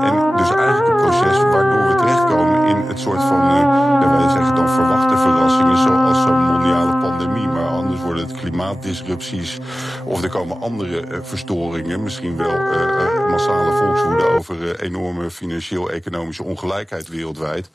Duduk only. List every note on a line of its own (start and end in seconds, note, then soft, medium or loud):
0.00 0.14 C#4 medium
0.13 0.32 D#4 medium
0.32 0.53 F4 medium
0.52 0.69 G4 medium
0.68 0.75 G4 medium
0.68 0.72 G#4 medium
0.73 0.82 G#4 medium
0.80 0.96 A#4 medium
0.95 1.10 G#4 medium
1.09 1.24 F4 medium
1.23 1.39 G4 medium
1.37 1.57 G#4 medium
1.55 2.02 G4 medium
2.00 2.33 F4 medium
2.32 2.80 D#4 medium
3.13 3.56 C#4 medium
3.56 3.68 D4 medium
3.68 3.80 C#4 medium
3.80 3.92 D4 medium
3.92 4.42 C#4 medium
4.40 8.41 C4 medium
12.39 12.50 G#4 soft
12.48 13.10 G4 medium
13.08 13.20 A#4 soft
13.18 14.14 G#4 medium
14.13 14.38 A#4 medium